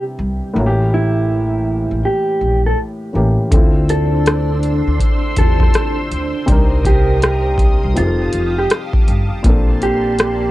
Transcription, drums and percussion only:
3.52 kick, closed hi-hat
3.89 closed hi-hat
4.26 cross-stick, closed hi-hat
4.63 closed hi-hat
5.00 kick, closed hi-hat
5.36 kick, closed hi-hat
5.60 kick, cross-stick
5.74 cross-stick, closed hi-hat
6.11 closed hi-hat
6.48 kick, closed hi-hat
6.85 kick, closed hi-hat
7.22 cross-stick, closed hi-hat
7.58 kick, closed hi-hat
7.97 closed hi-hat
8.33 closed hi-hat
8.59 cross-stick
8.70 cross-stick, closed hi-hat
8.93 kick
9.08 closed hi-hat
9.44 kick, closed hi-hat
9.82 closed hi-hat
10.19 cross-stick, closed hi-hat

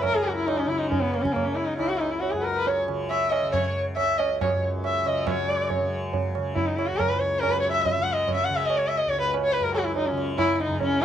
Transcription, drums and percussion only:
0.03 tabla na, tabla ge
0.48 tabla na
0.92 tabla tin, tabla ge
1.14 tabla na
1.25 tabla ke
1.36 tabla na, tabla ge
1.79 tabla na
2.01 tabla na
2.23 tabla tin
2.67 tabla tin
2.88 tabla na
3.11 tabla na
3.32 tabla na
3.54 tabla na, tabla ge
3.97 tabla na
4.20 tabla na
4.41 tabla na, tabla ge
4.84 tabla na
5.06 tabla na
5.27 tabla na, tabla ge
5.70 tabla tin, tabla ge
6.13 tabla tin, tabla ge
6.35 tabla na
6.56 tabla tin, tabla ge
6.79 tabla na
7.00 tabla na, tabla ge
7.43 tabla na
7.85 tabla tin, tabla ge
8.28 tabla na, tabla ge
8.70 tabla na
9.13 tabla tin
9.34 tabla na
9.54 tabla tin
9.75 tabla na
9.96 tabla tin
10.18 tabla na
10.38 tabla na, tabla ge
10.60 tabla te
10.71 tabla ge
10.81 tabla tin, tabla ge

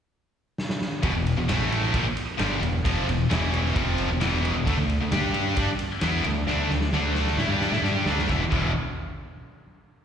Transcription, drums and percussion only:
0.58 snare
0.70 snare
0.82 snare
1.03 kick, ride
1.26 ride
1.49 snare, ride
1.72 ride
1.83 snare
1.94 kick, ride
2.17 ride
2.39 snare, ride
2.63 ride
2.85 kick, ride
3.09 ride
3.31 snare, ride
3.54 ride
3.66 snare
3.76 kick, ride
3.98 ride
4.21 snare, ride
4.45 ride
4.67 kick, ride
4.89 ride
5.12 snare, ride
5.34 ride
5.46 snare
5.57 kick, ride
5.79 ride
6.01 snare, ride
6.24 ride
6.47 snare
6.70 snare
6.81 snare
6.92 snare
7.15 snare
7.27 snare
7.38 snare
7.61 snare
7.73 snare
7.85 snare
8.06 snare
8.19 snare
8.29 kick, snare
8.52 kick, crash

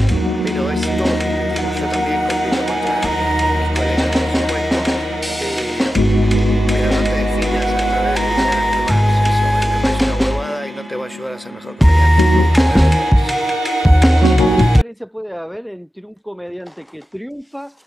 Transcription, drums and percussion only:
0.09 ride
0.47 ride
0.83 ride
1.05 snare
1.20 ride
1.56 ride
1.77 ride
1.93 ride
2.30 ride
2.52 snare
2.67 ride
2.87 ride
3.02 ride
3.39 ride
3.76 ride
3.97 snare
4.12 snare, ride
4.34 snare
4.49 ride
4.71 snare
4.85 snare, ride
5.22 open hi-hat
5.42 ride
5.58 ride
5.80 snare
5.95 ride
6.31 ride
6.69 ride
6.91 snare
7.05 ride
7.42 ride
7.62 ride
7.79 ride
8.16 ride
8.37 snare
8.52 ride
8.73 ride
8.88 ride
9.25 ride
9.62 ride
9.84 snare
9.99 snare, ride
10.20 snare
11.81 kick, ride
12.19 ride
12.55 snare, ride
12.76 snare
12.92 ride
13.12 kick
13.29 ride
13.49 ride
13.65 ride
13.85 kick
14.02 snare, ride
14.24 snare
14.38 ride
14.59 ride
14.75 kick, ride

